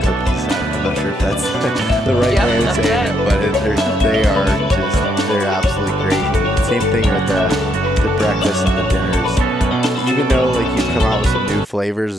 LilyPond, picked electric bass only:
\new Staff \with { instrumentName = "Picked electric bass" } { \clef bass \time 5/4 \key b \minor \tempo 4 = 128 b,,8. d,16 r16 d,8. d,16 r16 d,8 r16 b,8 a,8. g,,8 | fis,,8 cis,8 e,,8 fis,,4 cis,8 fis,8. cis,8 cis,8. | g,,16 r16 d,16 g,8 r8. fis,,8 g,,8. cis,16 g,,8 g,,16 r16 g,,8 | fis,,8 a,,8 cis,8 fis,,4 a,,8 fis,8. a,,8 ais,,8. |
b,,16 r16 fis,16 b,8 r8. a,,8 b,,8. e,16 b,,8 b,,16 r16 g,,8 | }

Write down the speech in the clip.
cookies. I, am not sure if that's the right yep, way of saying it, it but it, they're they are just they're absolutely great. And the same thing with the the breakfast and the dinners even though like you've come out with some new flavors